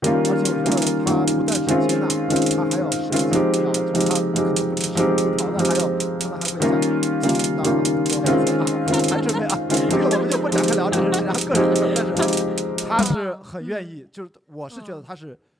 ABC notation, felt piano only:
X:1
M:4/4
L:1/16
Q:"Swing 16ths" 1/4=146
K:Fm
V:1 name="Felt piano"
[E,G,B,DF]6 [E,G,B,DF]4 [E,G,B,DF]6 | [E,A,CDF]6 [E,A,CDF]8 [E,A,CDF] z | [F,A,CEG]6 [F,A,CEG]4 [F,A,CEG]6 | [F,A,CEG]6 [F,A,CEG]8 z2 |
[E,G,B,DF]6 [E,G,B,DF]4 [E,G,B,DF]6 | [E,A,CDF]6 [E,A,CDF]8 [E,A,CDF] z | [F,A,CEG]6 [F,A,CEG]4 [F,A,CEG]6 | [F,A,CEG]6 [F,A,CEG]8 z2 |]